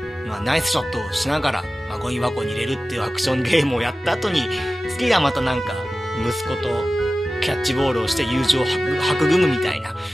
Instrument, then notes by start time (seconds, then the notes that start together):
viola
Already playing: F#4
0.32 B4
1.13 A4
1.92 G#4
2.71 F#4
3.53 E4
3.93 F#4
5.03 C#5
5.09 B4
5.85 A4
6.60 G#4
7.32 F#4
8.07 E4
8.45 F#4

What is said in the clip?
まあ、ナイスショットをしながら、まあ、ゴミ箱に入れるっていうアクションゲームをやった後に、次はまたなんか、息子とキャッチボールをして友情を育むみたいな、